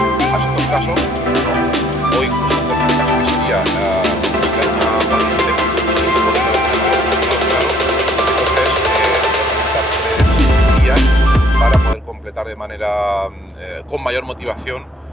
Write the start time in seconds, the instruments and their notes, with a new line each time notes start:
Already playing: ambient pad C3 G3 A3 E4, flute C6, riser
0.00 808-style bass A1, supersaw synth A3 E4 G4 C5 G5, closed hi-hat
0.19 flute G5, snare, closed hi-hat
0.39 flute G5, closed hi-hat
0.58 snare, closed hi-hat
0.68 flute G5, closed hi-hat
0.73 closed hi-hat
0.77 ambient pad D3 B3, closed hi-hat
0.96 808-style bass E1, supersaw synth B3 E4 G4 D5 E5, snare, closed hi-hat
1.16 closed hi-hat
1.26 808-style bass E1, supersaw synth B3 E4 G4 D5 E5
1.35 808-style bass E1, supersaw synth B3 E4 G4 D5 E5, snare, closed hi-hat
1.45 808-style bass E1, supersaw synth B3 E4 G4 D5 E5
1.54 808-style bass E1, supersaw synth B3 E4 G4 D5 G5, closed hi-hat
1.73 snare, closed hi-hat
1.93 closed hi-hat
2.03 flute D6
2.12 snare, closed hi-hat
2.22 closed hi-hat
2.27 closed hi-hat
2.31 flute B5, closed hi-hat
2.42 flute B5
2.50 supersaw synth B3 E4 G4 D5 E5, flute B5, snare, closed hi-hat
2.70 flute A5, closed hi-hat
2.80 808-style bass E1, supersaw synth B3 E4 G4 D5 E5
2.89 supersaw synth B3 E4 G4 D5 E5, snare, closed hi-hat
2.99 808-style bass E1, supersaw synth B3 E4 G4 D5 E5
3.08 808-style bass E1, supersaw synth B3 E4 G4 D5 G5, flute A5, closed hi-hat
3.19 flute A5
3.27 snare, closed hi-hat
3.47 closed hi-hat
3.66 snare, closed hi-hat
3.76 closed hi-hat
3.81 closed hi-hat
3.85 closed hi-hat
4.04 ambient pad A3 E4 F4, supersaw synth A3 F4 G4 C5 E5, snare, closed hi-hat
4.23 snare, closed hi-hat
4.34 808-style bass F1, supersaw synth A3 F4 G4 C5 E5
4.43 supersaw synth A3 F4 G4 C5 E5, snare, closed hi-hat
4.53 808-style bass F1, supersaw synth A3 F4 G4 C5 E5
4.62 supersaw synth A3 F4 G4 C5 F5, snare, closed hi-hat
4.81 supersaw synth A3 F4 G4 C5 E5, snare, closed hi-hat
5.00 snare, closed hi-hat
5.10 808-style bass F1, supersaw synth A3 F4 G4 C5 E5, flute D6
5.20 supersaw synth A3 F4 G4 C5 E5, snare, closed hi-hat
5.30 supersaw synth A3 F4 G4 C5 E5, closed hi-hat
5.34 closed hi-hat
5.39 supersaw synth A3 F4 G4 C5 F5, flute C6, snare, closed hi-hat
5.49 flute C6
5.58 supersaw synth A3 F4 G4 C5 E5, flute C6, snare, closed hi-hat
5.77 snare, closed hi-hat
5.88 808-style bass F1, supersaw synth A3 F4 G4 C5 E5
5.96 supersaw synth A3 F4 G4 C5 E5, snare, closed hi-hat
6.07 supersaw synth A3 F4 G4 C5 E5, flute C6
6.16 supersaw synth A3 F4 G4 C5 F5, snare, closed hi-hat
6.35 supersaw synth A3 F4 G4 C5 E5, flute G5, snare, closed hi-hat
6.54 flute G5, snare, closed hi-hat
6.64 808-style bass F2, supersaw synth A3 F4 G4 C5 E5
6.73 808-style bass F2, supersaw synth A3 F4 G4 C5 E5, snare, closed hi-hat
6.84 supersaw synth A3 F4 G4 C5 E5, flute G5, closed hi-hat
6.88 closed hi-hat
6.92 ambient pad D3 F3 C4 E4, supersaw synth A3 F4 G4 C5 F5, snare, closed hi-hat
7.12 supersaw synth A3 F4 G4 C5 E5, snare, closed hi-hat
7.22 snare
7.31 snare, closed hi-hat
7.41 supersaw synth A3 F4 G4 C5 E5, snare
7.50 supersaw synth A3 F4 G4 C5 E5, snare, closed hi-hat
7.61 snare
7.69 snare, closed hi-hat
7.80 supersaw synth A3 F4 G4 C5 E5, snare
7.89 supersaw synth A3 F4 G4 C5 E5, snare, closed hi-hat
7.99 snare
8.08 snare, closed hi-hat
8.18 supersaw synth A3 F4 G4 C5 E5, flute D6, snare
8.27 supersaw synth A3 F4 G4 C5 E5, snare, closed hi-hat
8.38 snare, closed hi-hat
8.42 closed hi-hat
8.46 flute C6, snare, closed hi-hat
8.57 supersaw synth A3 F4 G4 C5 E5, flute C6, snare
8.66 supersaw synth A3 F4 G4 C5 E5, flute C6, snare, closed hi-hat
8.76 snare
8.85 supersaw synth A3 F4 G4 C5 E5, flute A5, snare, closed hi-hat
8.95 snare
9.04 supersaw synth A3 F4 G4 C5 E5, snare, closed hi-hat
9.15 snare
9.23 supersaw synth A3 F4 G4 C5 E5, flute A5, snare, closed hi-hat
9.34 flute A5, snare
9.92 snare
10.00 mid tom
10.11 mid tom
10.19 808-style bass A1, supersaw synth A3 E4 G4 C5 E5, digital synth lead E6, kick, closed hi-hat, crash, impact
10.39 snare, closed hi-hat
10.49 808-style bass A1, supersaw synth A3 E4 G4 C5 E5, digital synth lead E6, closed hi-hat
10.54 closed hi-hat
10.58 808-style bass A1, supersaw synth A3 E4 G4 C5 E5, digital synth lead E6, closed hi-hat
10.68 808-style bass A1, supersaw synth A3 E4 G4 C5 E5, digital synth lead E6
10.77 808-style bass A1, supersaw synth A3 E4 G4 C5 G5, digital synth lead G6, kick, closed hi-hat
10.96 snare, closed hi-hat
11.16 closed hi-hat
11.26 flute D6, closed hi-hat
11.31 closed hi-hat
11.35 kick, closed hi-hat
11.54 flute C6, closed hi-hat
11.65 flute C6
11.73 808-style bass A1, supersaw synth A3 E4 G4 C5 E5, flute C6, digital synth lead E6, kick, closed hi-hat